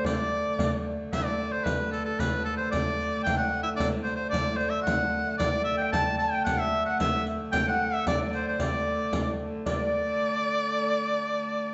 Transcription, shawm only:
\new Staff \with { instrumentName = "Shawm" } { \time 2/4 \key d \mixolydian \tempo 4 = 112 d''4. r8 | e''16 d''8 c''16 b'8 a'16 a'16 | b'8 a'16 c''16 d''4 | g''16 fis''8 e''16 d''8 c''16 c''16 |
d''8 c''16 e''16 fis''4 | d''8 e''16 g''16 a''8 a''16 g''16 | fis''16 e''8 fis''16 e''8 r8 | g''16 fis''8 e''16 d''8 c''16 c''16 |
d''4. r8 | d''2~ | d''2 | }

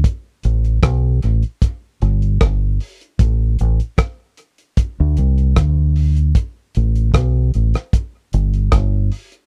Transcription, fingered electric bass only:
\new Staff \with { instrumentName = "Fingered electric bass" } { \clef bass \time 4/4 \key a \minor \tempo 4 = 76 r8 a,,8 b,,8 a,,16 r8. g,,8 g,,8 r8 | a,,8 a,,16 r4. d,16 c,8 d,4 | r8 a,,8 b,,8 a,,16 r8. g,,8 g,,8 r8 | }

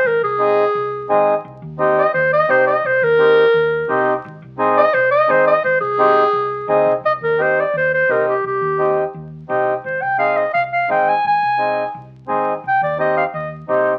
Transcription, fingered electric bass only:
\new Staff \with { instrumentName = "Fingered electric bass" } { \clef bass \time 4/4 \key c \minor \tempo 4 = 171 aes,,8 c,4. c,4 aes,,4 | c,8 ees,4. ees,4 c,4 | c,8 ees,4. ees,4 c,4 | aes,,8 c,4. c,4 aes,,4 |
aes,,8 c,4. c,4 d,8 c,8 | c,8 ees,4. ees,4 c,4 | c,8 ees,4. ees,4 c,4 | aes,,8 c,4. c,4 aes,,4 |
aes,,8 c,4. c,4 aes,,4 | c,8 ees,4. ees,4 c,4 | }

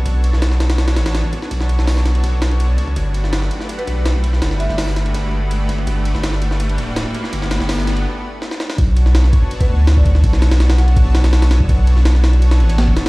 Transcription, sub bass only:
\new Staff \with { instrumentName = "Sub bass" } { \clef bass \time 4/4 \key b \minor \tempo 4 = 165 b,,8. b,,4.~ b,,16 a,,4 r8 | b,,8. b,,2~ b,,8 b,,16 cis,8 | g,,4. r4 b,,4. | g,,8. g,,2.~ g,,16 |
g,,8. g,,4.~ g,,16 d,,4 r8 | g,,8. g,,4~ g,,16 r2 | b,,4. r4 d,4. | b,,8. b,,2.~ b,,16 |
b,,8. b,,4.~ b,,16 a,,4 r8 | }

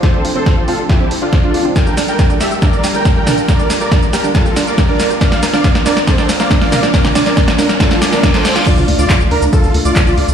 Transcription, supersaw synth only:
\new Staff \with { instrumentName = "Supersaw synth" } { \time 4/4 \key d \minor \tempo 4 = 139 <a' c''>8 r16 <a' c''>8 r16 <f' a'>16 r16 <e' g'>8 r16 <d' f'>16 r16 <d' f'>8 r16 | <bes' g''>8 r16 <bes' g''>8 r16 <g' e''>16 r16 <bes' d''>8 r16 <bes' g''>16 r16 <bes' g''>8 r16 | <bes' d''>8 r16 <bes' d''>8 r16 <g' bes'>16 r16 <f' a'>8 r16 <bes' d''>16 r16 <bes' d''>8 r16 | <d'' f''>8 r16 <d'' f''>8 r16 <bes' d''>16 r16 <a' c''>8 r16 <d'' f''>16 r16 <d'' f''>8 r16 |
<bes' d''>8 r16 <bes' d''>8 r16 <d' bes'>16 r16 <f' a'>8 r16 <d' bes'>16 r16 <a' c''>8 r16 | <f' d''>8 r16 <f' d''>8 r16 <d' bes'>16 r16 <f' a'>8 r16 <f' d''>16 r16 <f' d''>8 r16 | }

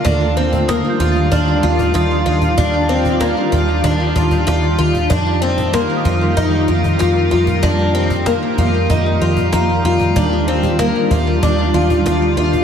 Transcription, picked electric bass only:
\new Staff \with { instrumentName = "Picked electric bass" } { \clef bass \time 4/4 \key ees \lydian \tempo 4 = 95 ees,4~ ees,16 r16 ees,8 ees,8 ees,8 ees,8 ees,8 | ees,4~ ees,16 r16 ees,8 ees,8 ees,8 ees,8 ees,8 | f,4~ f,16 r16 f,8 f,8 f,8 f,8 f,8 | f,4~ f,16 r16 f,8 f,8 f,8 f,8 f,8 |
ees,4~ ees,16 r16 ees,8 ees,8 ees,8 ees,8 ees,8 | }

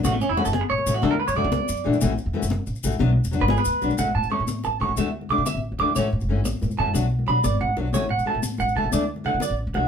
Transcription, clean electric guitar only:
\new Staff \with { instrumentName = "Clean electric guitar" } { \time 12/8 \key a \major \tempo 4. = 122 fis'16 a16 cis'16 e'16 fis'16 a'16 gis'16 r16 cis''8. fis'16 a'16 bes'16 b'16 cis''16 d''2 | r1 r16 b'16 gis'16 b'4 r16 | fis''8 a''8 cis'''8 r8 a''8 cis'''8 e''8 r8 d'''8 e''8 r8 d'''8 | cis''8 r2 a''8 r4 b''8 d''8 fis''8 r8 |
cis''8 fis''8 a''8 r8 fis''8 a''8 d''8 r8 fis''8 d''8 r8 fis''8 | }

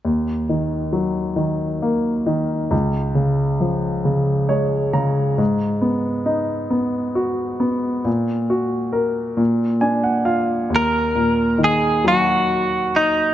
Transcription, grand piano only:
<<
  \new Staff \with { instrumentName = "Grand piano" } { \time 6/8 \key ees \minor \tempo 4. = 45 r2. | r2 des''8 bes''8 | r2. | r2 aes''16 ges''16 f''8 |
r2. | }
  \new Staff \with { instrumentName = "Grand piano" } { \clef bass \time 6/8 \key ees \minor ees,8 ees8 ges8 ees8 bes8 ees8 | des,8 des8 f8 des8 aes8 des8 | aes,8 ces'8 ees'8 ces'8 ges'8 ces'8 | bes,8 ges'8 bes'8 bes,8 d'8 f'8 |
ees,8 bes,8 ees8 ges4. | }
>>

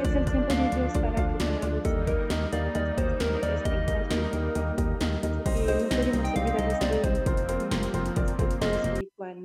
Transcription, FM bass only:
\new Staff \with { instrumentName = "FM bass" } { \clef bass \time 4/4 \key c \dorian \tempo 4 = 133 d,4 d,8 d,8 d,8 d,8 d,8 d,8 | ees,4 ees,8 ees,8 ees,8 ees,8 ees,8 ees,8 | ees,4 ees,8 ees,8 ees,8 ees,8 ees,8 ees,8 | c,4 c,8 c,8 c,8 c,8 c,8 c,8 |
f,,4 f,,8 f,,8 f,,8 f,,8 f,,8 f,,8 | }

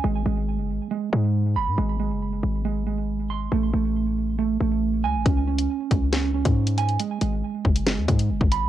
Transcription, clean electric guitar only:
\new Staff \with { instrumentName = "Clean electric guitar" } { \time 4/4 \key gis \phrygian \tempo 4 = 138 gis8 gis4. gis8 gis4 b''8 | gis8 gis4. gis8 gis4 bis''8 | a8 a4. a8 a4 gis''8 | cis'8 cis'4. cis'8 cis'4 gis''8 |
gis8 gis4. gis8 gis4 b''8 | }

